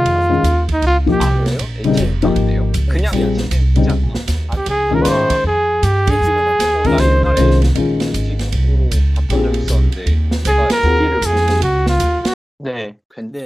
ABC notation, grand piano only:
X:1
M:4/4
L:1/8
Q:"Swing" 1/4=156
K:Bbdor
V:1 name="Grand piano"
[E,A,Fd] [E,A,DF] z3 [F,B,EG] z2 | z [D,G,CE] z [F,B,EG]3 z2 | [G,CFA] z2 [D,G,CE] z4 | z [E,A,DF]3 z4 |
z3 [E,A,DF]3 [E,A,DF] z | [E,A,DF]4- [E,A,DF] z3 | [CFGA]4- [CFGA] z3 | [K:Ebdor] [CFGA]4- [CFGA] z3 |]